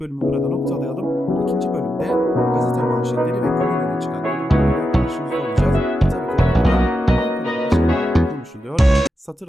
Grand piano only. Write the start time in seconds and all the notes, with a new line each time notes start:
0.21 C#3 B3 D#4 E4 G#4
1.28 F#3 B3 C#4 E4 G4
1.36 G#4
1.99 A#4 C#5
2.10 G#4 B4
2.26 D#4 F#4
2.35 B2 A#3 C#4 D#4 F#4
3.42 E3 B3 C#4 F#4 G#4
4.50 B3 D#4 E4 F#4
4.59 G#4
5.57 B3 C#4 E4 G#4
6.12 F#4 A#4
6.28 G#4 B4
6.38 A#4 C#5
6.56 D#5 F#5
6.64 A#3 C#4 D#4 F4
6.73 F#4
7.71 G#3 B3 C#4 F#4